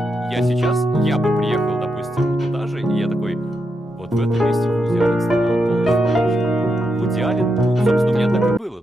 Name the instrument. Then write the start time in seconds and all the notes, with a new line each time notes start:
grand piano
Already playing: A#2 F3 A#3 D#4 F#5 G#5
0.36 B2
0.63 F#4
0.93 D#3 G#3 D#4
1.24 G#4
1.51 F#4
2.17 C#3 F4
2.83 F3 G#3 C#4
4.12 A#2
4.30 A#3
4.40 D4 G#4
4.50 D4
4.69 A#3
4.89 F3
5.00 D4 A#4
5.11 A#3
5.30 D4 F4 D5
5.49 A#3
5.69 F3
5.86 A#2 F#4 D#5
6.05 D#4
6.15 A#4 F5
6.25 F#3
6.44 D#4
6.63 F#3
6.81 D#4
7.02 F#3
7.21 D#4
7.40 F#3
7.58 B2
7.78 G#3
7.86 D#4 A#4
7.96 D#4
8.15 G#3
8.32 F#3
8.41 D#4 B4
8.50 G#3